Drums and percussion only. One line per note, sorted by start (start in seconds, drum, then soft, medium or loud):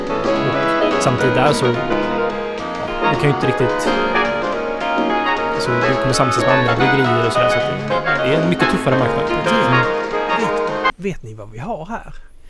0.06 kick soft
0.06 ride medium
0.24 snare medium
0.24 ride medium
0.35 hi-hat pedal medium
0.52 ride soft
0.62 kick soft
0.62 ride medium
0.91 kick soft
0.91 snare medium
0.91 hi-hat pedal medium
0.91 ride medium
1.08 ride medium
1.18 kick soft
1.18 ride medium
1.46 kick soft
1.46 snare medium
1.46 hi-hat pedal medium
1.46 ride medium
1.64 ride soft
1.74 kick soft
1.74 ride medium
1.92 kick medium
1.92 crash medium
2.02 hi-hat pedal medium
2.30 kick soft
2.30 ride medium
2.57 kick soft
2.57 hi-hat pedal medium
2.57 ride medium
2.75 ride medium
2.86 kick soft
3.13 kick soft
3.13 hi-hat pedal medium
3.13 ride medium
3.41 kick soft
3.41 ride medium
3.69 kick soft
3.69 hi-hat pedal medium
3.69 ride medium
3.86 snare medium
3.86 ride medium
4.25 kick soft
4.25 hi-hat pedal medium
4.25 ride medium
4.42 snare soft
4.42 ride soft
4.52 kick soft
4.52 ride medium
4.80 kick soft
4.80 hi-hat pedal medium
4.80 ride medium
4.98 ride medium
5.08 kick soft
5.36 kick soft
5.36 hi-hat pedal medium
5.36 ride medium
5.53 snare medium
5.53 ride soft
5.64 kick soft
5.64 ride medium
5.81 snare medium
5.81 ride medium
5.92 hi-hat pedal medium
6.09 ride medium
6.20 kick soft
6.37 snare soft
6.48 kick soft
6.48 hi-hat pedal medium
6.48 ride medium
6.66 snare soft
6.66 ride soft
6.76 kick soft
6.76 ride medium
7.04 kick soft
7.04 hi-hat pedal medium
7.04 ride medium
7.21 snare soft
7.21 ride soft
7.32 kick soft
7.32 ride medium
7.49 kick medium
7.60 kick soft
7.60 hi-hat pedal medium
7.60 ride medium
7.77 snare soft
7.88 kick soft
7.88 ride medium
8.15 kick soft
8.15 hi-hat pedal medium
8.15 ride medium
8.25 snare soft
8.32 snare soft
8.32 ride soft
8.43 kick soft
8.43 ride medium
8.60 snare soft
8.70 kick soft
8.70 hi-hat pedal medium
8.70 ride medium
8.88 ride soft
8.98 kick soft
8.98 ride medium
9.27 kick soft
9.27 hi-hat pedal medium
9.27 ride medium
9.44 kick medium
9.44 crash medium
9.83 kick soft
9.83 hi-hat pedal medium
9.83 ride medium
9.93 snare soft
10.00 snare soft
10.00 ride soft
10.10 kick soft
10.10 ride medium
10.28 snare soft
10.39 kick soft
10.39 hi-hat pedal medium
10.39 ride medium
10.56 ride soft
10.67 kick soft
10.67 ride medium